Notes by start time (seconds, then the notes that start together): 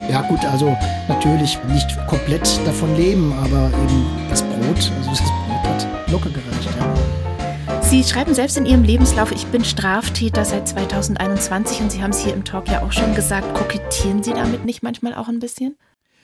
Already playing: A#2 G#3 A#3 C#4 F4 F5
0.22 F#5, ride
0.36 G#2 G#5, kick, ride
0.66 F#5, ride
0.80 F2 F5, kick, hi-hat pedal, ride
1.10 A#3 C4 D#4 F#4 G#5, ride
1.24 D#2 F#5, kick, ride
1.53 D#5, muted upright bass stroke
1.68 C#2 F5, kick, ride
1.98 D#5
2.12 A#1 C#5, kick, hi-hat pedal, ride
2.41 G#3 A#3 D#4 F4 C5
2.55 G#1 A#4, kick, hi-hat pedal, ride
2.86 C5, ride
2.99 A1, kick, ride
3.30 ride
3.43 C2, kick, hi-hat pedal, ride
3.73 A3 C4 D#4 F4, ride
3.87 D#2, kick, hi-hat pedal, ride
4.17 ride
4.31 A#2 G#3 C4 C#4 F4, kick, ride
4.61 snare
4.75 F#2, kick, hi-hat pedal, ride
5.07 A5
5.19 F2, kick, hi-hat pedal, ride
5.24 A#5
5.48 G#5, ride
5.63 G#2 A#3 C4 D#4 F#4 F#5, kick, ride
5.92 D#5, muted upright bass stroke
6.07 D#2, kick, hi-hat pedal, ride
6.36 muted upright bass stroke, ride
6.50 E2, snare, hi-hat pedal
6.66 snare
6.80 F2 A3 C4 E4 G4, muted upright bass stroke, mid tom
6.94 F2 A4 C5, brush sweep, kick, snare, crash
7.25 F4 A4
7.38 D2 C5 F5, kick, snare, hi-hat pedal
7.68 A3 C4 E4 G4 C5 E5, snare
7.83 E2, kick, snare, hi-hat pedal
8.12 snare
8.25 F2 C5 D#5, brush sweep, kick, snare
8.56 A#4 C#5
8.69 D#2 A4 C5, kick, snare
8.99 F#3 A3 C4 D#4 F4 A4, kick, crash
9.14 F#2, hi-hat pedal
9.44 snare
9.59 D2, brush sweep, kick, snare
9.88 muted upright bass stroke
10.03 F2, kick, snare, hi-hat pedal
10.33 A3 C4 D4 E4 A#4 D5
10.47 E2 A4 C5, kick, snare, hi-hat pedal
10.77 G4 A#4, snare
10.91 D2 A4 C5, brush sweep, kick, snare
11.20 A#4 D5, muted upright bass stroke
11.35 A#1, kick, snare, hi-hat pedal
11.65 A#3 C4 F#4 A4, snare
11.79 A1, kick, snare
12.10 A#3 D4 F4 G4
12.23 G1 A4 C5, brush sweep, kick, snare
12.53 F4 A4
12.67 A#1 D5 F5, kick, snare, hi-hat pedal
12.96 A#3 D4 F4 A4 C5 E5, snare, ride
13.11 D2, hi-hat pedal
13.26 A#1
13.40 G1 A#3 D4 E4 G4, snare
13.55 C2 A#4 D5, brush sweep, kick, snare
13.84 A4 C5
13.98 A2 G4 A#4, kick, snare
14.27 A#3 D4 E4 F4 G4 A4
14.43 G2, kick, snare, hi-hat pedal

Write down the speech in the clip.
Ja gut, also natürlich nicht komplett davon leben, aber eben das Brot, also das Brot hat locker gereicht, ja. Sie schreiben selbst in Ihrem Lebenslauf, ich bin Straftäter seit 2021 und Sie haben es hier im Talk ja auch schon gesagt. Kokettieren Sie damit nicht manchmal auch ein bisschen?